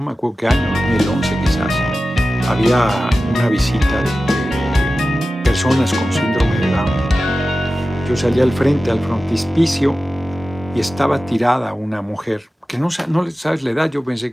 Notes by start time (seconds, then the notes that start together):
0.50 F#1 F#2 F#3 A#3 D#4 A#4 C#5, kick, closed hi-hat
0.72 F#1 F#3 A#4, closed hi-hat
0.97 A#3 C#5, snare, closed hi-hat
1.22 F#1 D#4 A#4, snare, closed hi-hat
1.45 D#2 C#3 C#5, kick, closed hi-hat
1.69 A#1 D#4 D#5, closed hi-hat
1.93 C#5, closed hi-hat
2.16 B1 B2 D#5, kick, closed hi-hat
2.40 F#3 B4, snare, closed hi-hat
2.63 A#3 D#5, snare, closed hi-hat
2.89 D#4 B4, snare, closed hi-hat
3.11 D#2 G#2 C#5, kick, snare, closed hi-hat
3.34 A#2 B2 D#5, closed hi-hat
3.57 B1 B2, kick, closed hi-hat
3.80 C#2 C#3 C#5, kick, closed hi-hat
4.04 C#2 F#3 B4, snare, closed hi-hat
4.28 B3 C#5, snare, closed hi-hat
4.51 C#2 C#4 A#4, closed hi-hat
4.74 B1 C#3 C#5, kick, closed hi-hat
4.97 C#2 D#3 D#5, closed hi-hat
5.21 F3, closed hi-hat
5.45 F#2 C#5, kick, closed hi-hat
5.69 F#3 A#4, snare
5.92 A#3 C#5, snare
6.15 D#4 A#4, high tom
6.38 A#2 C#3 C#5, kick, mid tom
6.51 mid tom
6.62 F#3 D#4 D#5, mid tom
6.75 floor tom
6.86 C#2 C#5, floor tom
6.99 floor tom
7.09 F#1 F#2 F#4, kick, crash
7.15 F#3 A#4
7.19 C#5 F#5
7.28 A#3
7.39 D#4
7.48 A#4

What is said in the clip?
me acuerdo qué año, 2011 quizás. Había una visita de, personas con síndrome de Down. Yo salí al frente, al frontispicio, y estaba tirada una mujer, que no, no sabes la edad, yo pensé